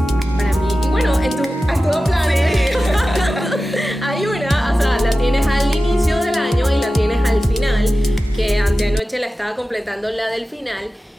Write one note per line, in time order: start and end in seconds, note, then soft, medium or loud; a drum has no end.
0.00 4.47 C#3 medium
0.00 4.46 F#3 medium
0.00 2.03 A#3 medium
0.00 0.55 C#4 loud
0.00 4.46 D#4 medium
0.09 1.25 A#1 medium
0.09 0.21 F#4 medium
0.09 closed hi-hat soft
0.09 shaker soft
0.22 0.38 A#3 medium
0.22 finger snap medium
0.22 closed hi-hat medium
0.22 shaker soft
0.40 0.52 F#4 medium
0.40 closed hi-hat soft
0.40 shaker soft
0.52 1.77 D#4 loud
0.52 0.70 A#4 medium
0.52 udu medium
0.52 shaker medium
0.70 0.83 F#4 medium
0.70 closed hi-hat soft
0.70 shaker soft
0.83 1.00 C#4 medium
0.83 closed hi-hat medium
0.83 shaker soft
1.01 1.13 D#4 medium
1.01 finger snap soft
1.01 closed hi-hat soft
1.01 shaker soft
1.14 1.31 A#3 medium
1.14 udu medium
1.14 shaker medium
1.31 1.39 F#4 medium
1.31 closed hi-hat soft
1.31 shaker soft
1.44 1.55 A#4 loud
1.44 finger snap loud
1.44 closed hi-hat medium
1.44 shaker soft
1.62 1.74 A#3 loud
1.62 kick medium
1.62 closed hi-hat soft
1.62 shaker soft
1.75 1.89 F#2 medium
1.75 2.07 C4 medium
1.75 1.92 D#4 loud
1.75 udu medium
1.75 shaker medium
1.93 2.05 F#4 medium
1.93 closed hi-hat soft
1.93 shaker soft
2.05 2.47 D#2 loud
2.05 4.48 G#3 medium
2.05 3.28 A#3 medium
2.05 2.22 A#3 medium
2.05 kick loud
2.05 closed hi-hat medium
2.05 shaker soft
2.23 2.36 F#4 medium
2.23 closed hi-hat soft
2.23 shaker soft
2.36 2.53 A#4 medium
2.36 shaker medium
2.54 3.28 A#1 medium
2.54 2.66 F#4 medium
2.54 kick medium
2.54 closed hi-hat soft
2.54 shaker soft
2.67 2.84 C#4 medium
2.67 finger snap loud
2.67 closed hi-hat medium
2.67 shaker soft
2.85 2.96 D#4 medium
2.85 closed hi-hat soft
2.85 shaker soft
2.97 3.15 A#3 medium
2.97 udu medium
2.97 shaker medium
3.15 3.23 F#4 medium
3.15 closed hi-hat soft
3.15 shaker soft
4.51 4.93 A#1 loud
4.51 4.67 G#3 medium
4.51 5.14 A#3 medium
4.51 kick loud
4.51 closed hi-hat medium
4.51 shaker soft
4.69 4.81 F4 medium
4.81 4.98 G#4 medium
4.81 shaker medium
4.99 6.15 F1 medium
4.99 5.11 F4 medium
4.99 closed hi-hat soft
4.99 shaker soft
5.12 5.29 A#3 medium
5.12 5.75 C#4 loud
5.12 closed hi-hat medium
5.12 shaker soft
5.30 5.41 C#4 medium
5.43 5.60 G#3 medium
5.43 udu medium
5.43 shaker medium
5.60 5.68 F4 medium
5.60 closed hi-hat soft
5.60 shaker soft
5.73 6.66 F4 loud
5.73 5.83 G#4 medium
5.73 finger snap medium
5.73 closed hi-hat medium
5.73 shaker soft
5.91 6.02 G#3 loud
6.03 6.20 C#4 loud
6.03 udu loud
6.03 shaker medium
6.22 6.33 F4 medium
6.22 shaker soft
6.34 6.50 G#3 medium
6.34 closed hi-hat medium
6.34 shaker soft
6.52 6.64 F4 medium
6.52 kick loud
6.52 closed hi-hat soft
6.65 6.79 C#2 medium
6.65 7.57 C#4 medium
6.65 6.82 G#4 medium
6.65 udu medium
6.65 shaker medium
6.82 6.95 F4 medium
6.82 closed hi-hat soft
6.82 shaker soft
6.95 7.37 A#1 medium
6.95 kick loud
6.95 closed hi-hat medium
6.95 shaker soft
7.13 7.25 C#4 medium
7.26 7.43 G#3 medium
7.26 shaker medium
7.43 8.44 F1 medium
7.43 7.51 F4 medium
7.43 kick medium
7.43 closed hi-hat soft
7.43 shaker soft
7.56 7.67 G#4 medium
7.56 closed hi-hat medium
7.56 shaker soft
7.74 7.86 G#3 medium
7.87 8.04 C#4 loud
7.87 shaker medium
8.05 8.17 F4 medium
8.05 closed hi-hat soft
8.05 shaker soft
8.18 8.34 G#3 medium
8.18 finger snap medium
8.18 kick loud
8.18 closed hi-hat medium
8.18 shaker soft
8.36 8.48 F4 medium
8.48 8.99 F1 loud
8.48 8.66 G#4 medium
8.48 shaker medium
8.66 8.79 F4 medium
8.66 udu medium
8.66 shaker soft
8.79 8.96 A#3 medium
8.79 closed hi-hat medium
8.79 shaker soft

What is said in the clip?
Para mí, y bueno, en tu actual plan hay una, o sea, la tienes al inicio del año y la tienes al final, que anteanoche la estaba completando la del final.